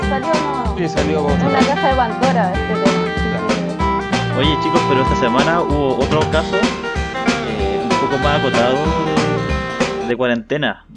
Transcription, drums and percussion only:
0.02 kick loud
0.02 closed hi-hat medium
0.23 snare soft
0.23 closed hi-hat medium
0.33 snare loud
0.33 closed hi-hat medium
0.53 closed hi-hat medium
0.65 kick loud
0.65 closed hi-hat medium
0.86 closed hi-hat medium
0.97 kick medium
0.97 snare loud
0.97 closed hi-hat medium
1.18 closed hi-hat medium
1.28 kick loud
1.28 snare soft
1.28 closed hi-hat medium
1.49 closed hi-hat medium
1.60 snare loud
1.60 closed hi-hat medium
1.81 closed hi-hat medium
1.91 kick loud
1.91 closed hi-hat medium
2.11 closed hi-hat medium
2.23 snare loud
2.23 closed hi-hat medium
2.43 closed hi-hat medium
2.54 kick loud
2.54 closed hi-hat medium
2.75 closed hi-hat medium
2.85 snare loud
2.85 closed hi-hat medium
3.05 closed hi-hat medium
3.17 kick loud
3.17 closed hi-hat medium
3.37 closed hi-hat medium
3.49 snare loud
3.49 closed hi-hat medium
3.69 closed hi-hat medium
3.80 kick loud
3.80 snare soft
3.80 closed hi-hat medium
4.01 closed hi-hat medium
4.13 snare loud
4.13 closed hi-hat medium
4.32 closed hi-hat medium
4.43 kick loud
4.43 snare soft
4.43 closed hi-hat medium
4.64 closed hi-hat medium
4.75 snare loud
4.75 closed hi-hat medium
4.96 closed hi-hat medium
5.07 kick loud
5.07 closed hi-hat medium
5.27 closed hi-hat medium
5.38 snare loud
5.38 closed hi-hat medium
5.59 closed hi-hat medium
5.70 kick loud
5.70 closed hi-hat medium
5.90 closed hi-hat medium
6.00 kick medium
6.00 snare medium
6.11 mid tom medium
6.21 floor tom loud
6.32 kick loud
6.32 crash loud
6.52 ride medium
6.63 snare loud
6.63 ride medium
6.84 ride medium
6.95 kick loud
6.95 snare soft
6.95 ride medium
7.16 ride medium
7.27 snare loud
7.27 ride medium
7.48 ride medium
7.59 kick loud
7.59 ride medium
7.80 ride medium
7.90 snare loud
7.90 ride medium
8.11 ride medium
8.22 kick loud
8.22 snare soft
8.22 ride medium
8.42 ride medium
8.54 snare loud
8.54 ride medium
8.75 ride medium
8.86 kick loud
8.86 ride medium
9.06 ride medium
9.17 snare loud
9.17 ride medium
9.37 ride medium
9.49 kick loud
9.49 ride medium
9.69 ride medium
9.80 snare loud
9.80 ride medium
10.00 ride medium

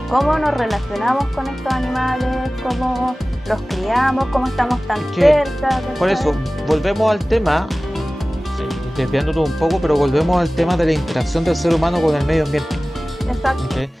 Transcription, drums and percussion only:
0.08 closed hi-hat soft
0.21 kick loud
0.21 closed hi-hat medium
0.33 closed hi-hat soft
0.46 closed hi-hat soft
0.58 closed hi-hat soft
0.70 kick loud
0.70 snare loud
0.70 closed hi-hat medium
0.83 closed hi-hat soft
0.96 closed hi-hat medium
1.08 closed hi-hat soft
1.20 kick loud
1.20 closed hi-hat medium
1.33 closed hi-hat soft
1.45 closed hi-hat medium
1.58 closed hi-hat soft
1.70 kick loud
1.70 snare loud
1.70 closed hi-hat medium
1.83 closed hi-hat soft
1.95 closed hi-hat medium
2.08 closed hi-hat soft
2.20 kick loud
2.20 closed hi-hat medium
2.33 closed hi-hat soft
2.45 kick medium
2.45 closed hi-hat soft
2.58 closed hi-hat soft
2.70 kick loud
2.70 snare loud
2.70 closed hi-hat medium
2.83 closed hi-hat soft
2.96 closed hi-hat medium
3.08 closed hi-hat soft
3.21 kick loud
3.21 closed hi-hat medium
3.33 kick medium
3.33 closed hi-hat soft
3.46 open hi-hat loud
3.58 closed hi-hat soft
3.71 kick loud
3.71 snare loud
3.71 closed hi-hat medium
3.83 closed hi-hat soft
3.96 open hi-hat loud
4.08 closed hi-hat soft
4.21 kick loud
4.21 closed hi-hat medium
4.33 closed hi-hat soft
4.46 open hi-hat loud
4.58 closed hi-hat soft
4.71 kick loud
4.71 snare loud
4.71 closed hi-hat medium
4.83 closed hi-hat soft
4.96 open hi-hat loud
5.08 closed hi-hat soft
5.21 kick loud
5.21 closed hi-hat medium
5.33 closed hi-hat soft
5.46 open hi-hat loud
5.58 closed hi-hat soft
5.71 kick loud
5.71 snare loud
5.71 closed hi-hat medium
5.83 closed hi-hat soft
5.96 open hi-hat loud
6.08 closed hi-hat soft
6.21 kick loud
6.21 closed hi-hat medium
6.33 closed hi-hat soft
6.46 open hi-hat loud
6.58 closed hi-hat soft
6.71 kick loud
6.71 snare loud
6.71 closed hi-hat medium
6.83 closed hi-hat soft
6.96 open hi-hat loud
7.08 closed hi-hat soft
7.21 kick loud
7.21 closed hi-hat medium
7.33 kick medium
7.33 closed hi-hat soft
7.46 open hi-hat loud
7.58 closed hi-hat soft
7.71 kick loud
7.71 snare loud
7.71 closed hi-hat medium
7.83 closed hi-hat soft
7.96 open hi-hat loud
8.08 closed hi-hat soft
8.21 kick loud
8.21 closed hi-hat medium
8.33 closed hi-hat soft
8.46 open hi-hat loud
8.58 closed hi-hat soft
8.71 kick loud
8.71 snare loud
8.71 closed hi-hat medium
8.83 closed hi-hat soft
8.95 open hi-hat loud
9.08 closed hi-hat soft
9.21 kick loud
9.21 closed hi-hat loud
9.33 closed hi-hat soft
9.46 open hi-hat loud
9.58 closed hi-hat soft
9.70 kick loud
9.70 snare loud
9.70 closed hi-hat medium
9.83 closed hi-hat soft
9.95 open hi-hat loud
10.08 closed hi-hat soft
10.21 kick loud
10.21 snare medium
10.21 closed hi-hat loud
10.33 snare medium
10.33 closed hi-hat soft
10.45 open hi-hat loud
10.58 snare medium
10.58 closed hi-hat soft
10.70 kick loud
10.70 snare medium
10.70 closed hi-hat medium
10.83 closed hi-hat soft
10.95 snare loud
10.95 open hi-hat loud
11.08 snare medium
11.08 closed hi-hat soft
11.21 kick loud
11.21 closed hi-hat loud
11.21 crash loud
11.21 tambourine medium
11.33 closed hi-hat soft
11.33 tambourine soft
11.46 open hi-hat loud
11.46 high conga medium
11.58 closed hi-hat soft
11.58 tambourine medium
11.71 kick loud
11.71 snare loud
11.71 closed hi-hat loud
11.71 tambourine soft
11.83 closed hi-hat soft
11.83 tambourine soft
11.96 open hi-hat loud
11.96 high conga medium
12.08 closed hi-hat soft
12.08 tambourine medium
12.08 high conga medium
12.21 kick loud
12.21 closed hi-hat medium
12.21 tambourine medium
12.33 closed hi-hat soft
12.33 tambourine soft
12.46 open hi-hat loud
12.58 closed hi-hat soft
12.58 tambourine medium
12.71 kick loud
12.71 snare loud
12.71 closed hi-hat loud
12.71 tambourine soft
12.83 closed hi-hat soft
12.83 tambourine soft
12.96 open hi-hat loud
12.96 high conga medium
13.08 closed hi-hat soft
13.08 tambourine medium
13.21 kick loud
13.21 closed hi-hat loud
13.21 tambourine soft
13.33 closed hi-hat soft
13.33 tambourine soft
13.46 open hi-hat loud
13.46 high conga medium
13.58 closed hi-hat soft
13.58 tambourine medium
13.71 kick loud
13.71 snare loud
13.71 closed hi-hat medium
13.71 tambourine soft

